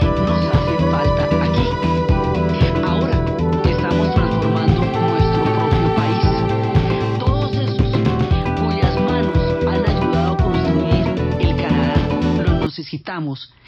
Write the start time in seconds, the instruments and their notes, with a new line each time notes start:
0.01 fingered electric bass E1, tonewheel organ D3 G3 E4, clean electric guitar G3 D4 E4 B4, string section B4 B5, flugelhorn D5, kick, closed hi-hat
0.16 fingered electric bass E1, closed hi-hat
0.27 fingered electric bass E2, clean electric guitar G3 D4 E4 B4, closed hi-hat
0.42 clean electric guitar G3 D4 E4 B4, closed hi-hat
0.53 fingered electric bass E1, kick, snare, closed hi-hat
0.68 clean electric guitar G3 D4 E4 B4, closed hi-hat
0.79 fingered electric bass E2, clean electric guitar G3 D4 E4 B4, flugelhorn D5, closed hi-hat
0.94 closed hi-hat
1.05 fingered electric bass E1, kick, closed hi-hat
1.20 muted clean electric guitar stroke, closed hi-hat
1.31 fingered electric bass E2, clean electric guitar G3 D4 E4 D5, closed hi-hat
1.45 muted clean electric guitar stroke, closed hi-hat
1.57 fingered electric bass E1, flugelhorn B4, kick, snare, closed hi-hat
1.71 muted clean electric guitar stroke, closed hi-hat
1.82 fingered electric bass E2, clean electric guitar G3 D4 E4 B4, snare, open hi-hat
1.97 muted clean electric guitar stroke, closed hi-hat
2.09 fingered electric bass E1, clean electric guitar G3 D4 E4 B4, tonewheel organ F#4, flugelhorn G4, kick, closed hi-hat
2.24 fingered electric bass E1, closed hi-hat
2.34 fingered electric bass E2, clean electric guitar G3 D4 E4 B4, flugelhorn E4, closed hi-hat
2.49 clean electric guitar G3 D4 E4 B4, closed hi-hat
2.61 fingered electric bass E1, muted clean electric guitar stroke, kick, snare, closed hi-hat
2.75 clean electric guitar G3 D4 E4 B4, closed hi-hat
2.86 fingered electric bass E2, clean electric guitar G3 D4 E4 B4, closed hi-hat
3.01 muted clean electric guitar stroke, closed hi-hat
3.12 fingered electric bass E1, muted clean electric guitar stroke, kick, closed hi-hat
3.27 muted clean electric guitar stroke, closed hi-hat
3.38 fingered electric bass E2, flugelhorn A4, closed hi-hat
3.52 string section G3 G4, muted clean electric guitar stroke, closed hi-hat
3.64 fingered electric bass E1, string section A3 A4, flugelhorn B4, muted clean electric guitar stroke, kick, snare, closed hi-hat
3.72 string section B3 B4
3.78 clean electric guitar G3 D4 E4 B4, string section C4 C5, closed hi-hat
3.89 fingered electric bass E2, clean electric guitar G3 D4 E4 B4, string section D4 D5, snare, open hi-hat
3.98 string section E4 E5
4.04 string section F#4 F#5, muted clean electric guitar stroke, closed hi-hat
4.16 fingered electric bass A1, tonewheel organ C3 A3 G4, clean electric guitar A3 E4 G4 C5, string section G4 G5, flugelhorn B4, kick, closed hi-hat
4.31 fingered electric bass A1, closed hi-hat
4.42 fingered electric bass A2, clean electric guitar A3 E4 G4 C5, closed hi-hat
4.56 clean electric guitar A3 E4 G4 C5, closed hi-hat
4.68 fingered electric bass A1, muted clean electric guitar stroke, kick, snare, closed hi-hat
4.82 clean electric guitar A3 E4 G4 C5, closed hi-hat
4.93 fingered electric bass A2, clean electric guitar A3 E4 G4 C5, flugelhorn A4, closed hi-hat
5.08 muted clean electric guitar stroke, closed hi-hat
5.20 fingered electric bass A1, kick, closed hi-hat
5.34 muted clean electric guitar stroke, closed hi-hat
5.45 fingered electric bass A2, clean electric guitar A3 E4 G4 D5, closed hi-hat
5.60 muted clean electric guitar stroke, closed hi-hat
5.71 fingered electric bass A1, kick, snare, closed hi-hat
5.86 muted clean electric guitar stroke, closed hi-hat
5.97 fingered electric bass A2, clean electric guitar A3 E4 G4 C5, snare, open hi-hat
6.12 muted clean electric guitar stroke, closed hi-hat
6.23 fingered electric bass A1, tonewheel organ G3, clean electric guitar A3 E4 G4 C5, kick, closed hi-hat
6.38 fingered electric bass A1, closed hi-hat
6.49 fingered electric bass A2, clean electric guitar A3 E4 G4 C5, closed hi-hat
6.63 clean electric guitar A3 E4 G4 C5, closed hi-hat
6.75 fingered electric bass A1, muted clean electric guitar stroke, kick, snare, closed hi-hat
6.90 clean electric guitar A3 E4 G4 C5, closed hi-hat
7.01 fingered electric bass A2, clean electric guitar A3 E4 G4 C5, open hi-hat
7.15 muted clean electric guitar stroke, closed hi-hat
7.27 fingered electric bass A2, muted clean electric guitar stroke, kick, closed hi-hat
7.41 muted clean electric guitar stroke, closed hi-hat
7.53 fingered electric bass A2, closed hi-hat
7.67 muted clean electric guitar stroke, closed hi-hat
7.79 fingered electric bass A2, muted clean electric guitar stroke, kick, snare, closed hi-hat
7.93 clean electric guitar A3 E4 G4 C5, snare, closed hi-hat
8.05 fingered electric bass D#1, clean electric guitar A3 E4 G4 C5, flugelhorn F#4, snare, closed hi-hat
8.19 muted clean electric guitar stroke, snare, closed hi-hat
8.31 fingered electric bass E1, tonewheel organ E3 D4 G4, string section G3 E4 B4, flugelhorn G4, muted clean electric guitar stroke, kick, closed hi-hat
8.45 fingered electric bass E1, clean electric guitar B3 D4 G4 B4, closed hi-hat
8.57 fingered electric bass E2, clean electric guitar B3 D4 G4 B4, closed hi-hat
8.71 muted clean electric guitar stroke, closed hi-hat
8.83 fingered electric bass E1, muted clean electric guitar stroke, kick, snare, closed hi-hat
8.97 clean electric guitar B3 D4 G4 B4, closed hi-hat
9.09 fingered electric bass E2, clean electric guitar B3 D4 G4 B4, flugelhorn B4, closed hi-hat
9.23 muted clean electric guitar stroke, closed hi-hat
9.35 fingered electric bass E1, muted clean electric guitar stroke, kick, closed hi-hat
9.49 muted clean electric guitar stroke, closed hi-hat
9.61 fingered electric bass E2, closed hi-hat
9.75 muted clean electric guitar stroke, closed hi-hat
9.87 fingered electric bass E1, flugelhorn G4, muted clean electric guitar stroke, kick, snare, closed hi-hat
10.01 clean electric guitar B3 D4 G4 B4, closed hi-hat
10.13 fingered electric bass E2, muted clean electric guitar stroke, snare, open hi-hat
10.28 muted clean electric guitar stroke, closed hi-hat
10.39 fingered electric bass E1, tonewheel organ E3 A#3 F#4, string section C#4 A#4 E5, flugelhorn F#4, muted clean electric guitar stroke, kick, closed hi-hat
10.54 fingered electric bass E1, clean electric guitar F#3 C#4 E4 A#4, closed hi-hat
10.65 fingered electric bass E2, clean electric guitar F#3 C#4 E4 A#4, flugelhorn E4, closed hi-hat
10.79 muted clean electric guitar stroke, closed hi-hat
10.91 fingered electric bass E1, muted clean electric guitar stroke, kick, snare, closed hi-hat
11.06 clean electric guitar F#3 C#4 E4 A#4, closed hi-hat
11.17 fingered electric bass E1, tonewheel organ D3 B3 A4, clean electric guitar A3 D4 F#4 B4, string section B3 A4 D5, closed hi-hat
11.31 muted clean electric guitar stroke, closed hi-hat
11.43 fingered electric bass E1, muted clean electric guitar stroke, kick, closed hi-hat
11.58 muted clean electric guitar stroke, closed hi-hat
11.69 fingered electric bass E2, clean electric guitar A3 D4 F#4 B4, closed hi-hat
11.83 clean electric guitar A3 D4 F#4 B4, closed hi-hat
11.95 fingered electric bass E1, muted clean electric guitar stroke, kick, snare, closed hi-hat
12.10 clean electric guitar A3 D4 F#4 B4, closed hi-hat
12.21 fingered electric bass E2, clean electric guitar A3 D4 F#4 B4, snare, open hi-hat
12.36 muted clean electric guitar stroke, closed hi-hat
12.47 fingered electric bass E1, tonewheel organ E3 D4 G4, string section B3 G4 E5, muted clean electric guitar stroke, kick, closed hi-hat
12.61 fingered electric bass E1, clean electric guitar B3 D4 G4 B4, closed hi-hat